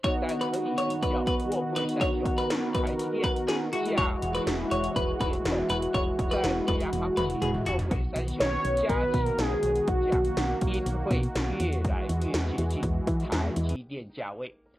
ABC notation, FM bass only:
X:1
M:4/4
L:1/8
Q:1/4=122
K:B
V:1 name="FM bass" clef=bass
z8 | z8 | E,,, E,,, E,,, E,,, E,,, E,,, E,,, E,,, | E,,, E,,, E,,, E,,, E,,, E,,, E,,, E,,, |
B,,, B,,, B,,, B,,, B,,, B,, B,,, B,,, | B,,, B,,, B,,, B,,, B,,, B,, B,,, E,,- | E,, E,, E,, E,, E,, E, E,, E,, |]